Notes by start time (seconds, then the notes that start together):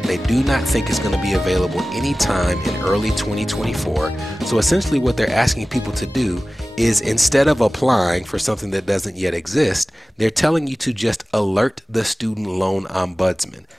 Already playing: C5 D#5 C6
0.02 C4 D#4 G#4 C5 D#5, snare, ride, tambourine, high conga
0.13 D#4 D#5, high conga
0.23 G#1 F4 F5, kick, ride, tambourine
0.30 G4 G5
0.36 C#2 G#4 G#5, snare
0.46 D#2 D#3 C#4 D#4 G4 A#4 C#5 A#5, kick, ride, tambourine, muted conga
0.58 snare
0.68 A#1, kick, ride, tambourine, muted conga
0.91 C#2 C#4 D#4 G4 A#4 C5, snare, ride, tambourine, high conga
0.97 C#5
1.12 C2 G5, kick, ride, tambourine, muted conga
1.34 A#1 C#4 D#4 G4 A#4 C#5 D#5, kick, ride, tambourine, muted conga
1.55 D#3 C#4 D#4 G4 A#4 C#5, kick, ride, tambourine, low conga
1.69 snare
1.77 C#4 D#4 G4 A#4 C#5 A#5, snare, ride, tambourine, high conga
1.88 high conga
1.99 D#2, ride, tambourine
2.10 G1, snare
2.20 G#1 G#2 C4 D#4 G#4 C5 D#5 G#5 C6, ride, tambourine, muted conga
2.43 D#2, kick, ride, tambourine, muted conga
2.64 C2 C4 D#4 G#4 C5 C#5, snare, ride, tambourine, high conga
2.71 D#5
2.86 G#1, ride, tambourine, muted conga
3.09 G#1 C4 D#4 G#4 C5 D#5, kick, snare, tambourine, muted conga
3.30 C4 D#4 G#4 C5 D#5, muted fingered electric bass stroke, tambourine, low conga
3.41 G#2
3.51 G#1 C4 D#4 G#4 C5 D#5, tambourine, high conga
3.63 mid tom, high conga
3.73 C#2, floor tom, tambourine
3.85 floor tom
3.96 D#2 D#3 D#4 F#4 G4 A#4 D#5 G5, kick, closed hi-hat, tambourine, muted conga
4.02 G4
4.18 G#4 G#5, closed hi-hat, tambourine, muted conga
4.29 G2
4.40 G2 D#4 G4 A#4 D#5 A#5, snare, closed hi-hat, tambourine, high conga
4.62 D#2 A#4 A#5, kick, closed hi-hat, tambourine, low conga
4.83 D#3 D#4 G4 A#4 D#5, kick, closed hi-hat, tambourine, muted conga
5.06 A#1 D#4 G4 A#4 D#5, kick, closed hi-hat, tambourine, low conga
5.18 snare
5.27 G1 D#4 G4 A#4 D#5, snare, closed hi-hat, tambourine, high conga
5.39 high conga
5.49 F1, kick, closed hi-hat, tambourine
5.60 G1, snare
5.71 G#1 G#2 D#4 G#4 C5 D#5 G#5, closed hi-hat, tambourine, muted conga
5.83 snare
5.93 C5 C6, kick, closed hi-hat, tambourine, muted conga
6.05 C2
6.14 C2 D#4 G#4 C5 D#5, snare, closed hi-hat, tambourine, high conga
6.37 G#1, kick, closed hi-hat, tambourine, low conga
6.58 D#4 G#4 A#4 C5 D#5 A#5, kick, closed hi-hat, tambourine, muted conga
6.70 muted fingered electric bass stroke
6.81 G#2 D#4 G#4 C5 D#5 G#5, kick, closed hi-hat, tambourine, low conga
7.03 D#2 D#4 G#4 C5 C#5, snare, closed hi-hat, tambourine, high conga
7.09 D#5
7.14 high conga
7.25 C2, kick, closed hi-hat, tambourine
7.36 C#2, snare
7.47 D#2 D#3 D#4 G4 A#4 D#5, kick, closed hi-hat, tambourine, muted conga
7.68 closed hi-hat, tambourine, muted conga
7.80 G2
7.90 G2 D#4 G4 A#4 D#5, snare, closed hi-hat, tambourine, high conga
8.13 D#2, kick, closed hi-hat, tambourine, muted conga, low conga
8.34 D#3 D#4 G4 A#4 D#5, kick, closed hi-hat, tambourine, muted conga
8.56 A#1 D#4 G4 A#4 D#5, kick, closed hi-hat, tambourine, low conga
8.68 snare
8.78 G1 D#4 G4 A#4 D#5, snare, closed hi-hat, tambourine, high conga
8.89 high conga
9.00 F1, kick, closed hi-hat, tambourine
9.10 G1, snare
9.21 G#1 G#2 D#4 G#4 B4 D#5, closed hi-hat, tambourine, muted conga
9.28 C5
9.33 snare
9.43 kick, closed hi-hat, tambourine, muted conga
9.54 C2
9.65 C2 D#4 G#4 C5 D#5, snare, closed hi-hat, tambourine, high conga
9.87 G#1, kick, closed hi-hat, tambourine, low conga
10.09 G#2 D#4 G#4 C5 D#5, kick, closed hi-hat, tambourine, muted conga
10.31 D#2 D#4 G#4 C5 D#5, kick, closed hi-hat, tambourine, low conga
10.44 snare
10.53 C2 D#4 G#4 C5 D#5, snare, tambourine, high conga
10.64 high tom, high conga
10.74 G#1, mid tom, tambourine, high conga
10.85 C2, floor tom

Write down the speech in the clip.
They do not think it's going to be available anytime in early 2024. So essentially, what they're asking people to do is instead of applying for something that doesn't yet exist, they're telling you to just alert the student loan ombudsman.